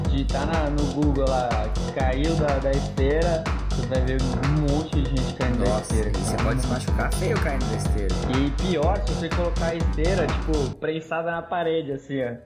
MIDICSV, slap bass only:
0, 0, Header, 1, 3, 480
1, 0, Start_track
1, 0, Tempo, 487805
1, 49, Time_signature, 4, 2, 24, 8
1, 10559, End_track
2, 0, Start_track
2, 0, Title_t, "Slap bass"
2, 0, Program_c, 0, 36
2, 49, Note_on_c, 0, 41, 96
2, 154, Note_off_c, 0, 41, 0
2, 290, Note_on_c, 0, 29, 74
2, 395, Note_off_c, 0, 29, 0
2, 415, Note_on_c, 0, 29, 82
2, 511, Note_off_c, 0, 29, 0
2, 767, Note_on_c, 0, 29, 82
2, 874, Note_off_c, 0, 29, 0
2, 1007, Note_on_c, 0, 41, 78
2, 1114, Note_off_c, 0, 41, 0
2, 1245, Note_on_c, 0, 29, 81
2, 1353, Note_off_c, 0, 29, 0
2, 1487, Note_on_c, 0, 41, 85
2, 1593, Note_off_c, 0, 41, 0
2, 1730, Note_on_c, 0, 29, 86
2, 1835, Note_off_c, 0, 29, 0
2, 1967, Note_on_c, 0, 43, 97
2, 2074, Note_off_c, 0, 43, 0
2, 2206, Note_on_c, 0, 31, 77
2, 2313, Note_off_c, 0, 31, 0
2, 2337, Note_on_c, 0, 31, 87
2, 2432, Note_off_c, 0, 31, 0
2, 2448, Note_on_c, 0, 43, 86
2, 2554, Note_off_c, 0, 43, 0
2, 2690, Note_on_c, 0, 31, 79
2, 2795, Note_off_c, 0, 31, 0
2, 2927, Note_on_c, 0, 43, 81
2, 3034, Note_off_c, 0, 43, 0
2, 3170, Note_on_c, 0, 31, 83
2, 3275, Note_off_c, 0, 31, 0
2, 3406, Note_on_c, 0, 43, 86
2, 3513, Note_off_c, 0, 43, 0
2, 3648, Note_on_c, 0, 31, 91
2, 3754, Note_off_c, 0, 31, 0
2, 3887, Note_on_c, 0, 41, 99
2, 3994, Note_off_c, 0, 41, 0
2, 4126, Note_on_c, 0, 29, 73
2, 4233, Note_off_c, 0, 29, 0
2, 4252, Note_on_c, 0, 29, 85
2, 4349, Note_off_c, 0, 29, 0
2, 4609, Note_on_c, 0, 29, 82
2, 4715, Note_off_c, 0, 29, 0
2, 4847, Note_on_c, 0, 41, 77
2, 4954, Note_off_c, 0, 41, 0
2, 5087, Note_on_c, 0, 29, 84
2, 5194, Note_off_c, 0, 29, 0
2, 5327, Note_on_c, 0, 41, 88
2, 5433, Note_off_c, 0, 41, 0
2, 5565, Note_on_c, 0, 29, 91
2, 5673, Note_off_c, 0, 29, 0
2, 5807, Note_on_c, 0, 43, 95
2, 5914, Note_off_c, 0, 43, 0
2, 6045, Note_on_c, 0, 31, 75
2, 6153, Note_off_c, 0, 31, 0
2, 6169, Note_on_c, 0, 31, 85
2, 6268, Note_off_c, 0, 31, 0
2, 6287, Note_on_c, 0, 43, 90
2, 6394, Note_off_c, 0, 43, 0
2, 6525, Note_on_c, 0, 31, 82
2, 6633, Note_off_c, 0, 31, 0
2, 6768, Note_on_c, 0, 43, 90
2, 6874, Note_off_c, 0, 43, 0
2, 7006, Note_on_c, 0, 31, 78
2, 7211, Note_off_c, 0, 31, 0
2, 7248, Note_on_c, 0, 43, 97
2, 7452, Note_off_c, 0, 43, 0
2, 7486, Note_on_c, 0, 31, 89
2, 7691, Note_off_c, 0, 31, 0
2, 7726, Note_on_c, 0, 41, 99
2, 7833, Note_off_c, 0, 41, 0
2, 7966, Note_on_c, 0, 29, 76
2, 8073, Note_off_c, 0, 29, 0
2, 8091, Note_on_c, 0, 29, 88
2, 8189, Note_off_c, 0, 29, 0
2, 8448, Note_on_c, 0, 29, 83
2, 8554, Note_off_c, 0, 29, 0
2, 8686, Note_on_c, 0, 41, 80
2, 8793, Note_off_c, 0, 41, 0
2, 8928, Note_on_c, 0, 29, 81
2, 9034, Note_off_c, 0, 29, 0
2, 9167, Note_on_c, 0, 41, 89
2, 9274, Note_off_c, 0, 41, 0
2, 9407, Note_on_c, 0, 29, 89
2, 9513, Note_off_c, 0, 29, 0
2, 9646, Note_on_c, 0, 43, 95
2, 9753, Note_off_c, 0, 43, 0
2, 9889, Note_on_c, 0, 31, 76
2, 9995, Note_off_c, 0, 31, 0
2, 10013, Note_on_c, 0, 31, 88
2, 10110, Note_off_c, 0, 31, 0
2, 10126, Note_on_c, 0, 43, 87
2, 10233, Note_off_c, 0, 43, 0
2, 10366, Note_on_c, 0, 31, 85
2, 10473, Note_off_c, 0, 31, 0
2, 10559, End_track
3, 0, Start_track
3, 0, Title_t, "Muted slap bass strokes"
3, 1373, Note_on_c, 9, 29, 41
3, 1471, Note_off_c, 9, 29, 0
3, 3297, Note_on_c, 9, 29, 42
3, 3395, Note_off_c, 9, 29, 0
3, 5214, Note_on_c, 9, 29, 42
3, 5312, Note_off_c, 9, 29, 0
3, 9055, Note_on_c, 9, 29, 43
3, 9154, Note_off_c, 9, 29, 0
3, 10559, End_track
0, 0, End_of_file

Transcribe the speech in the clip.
digitar na- no Google lá, caiu da, da esteira, você vai ver um monte de gente caindo da Nossa, esteira. e cara. você pode se machucar feio caindo da esteira. E pior, se você colocar a esteira, tipo, prensada na parede, assim, ó.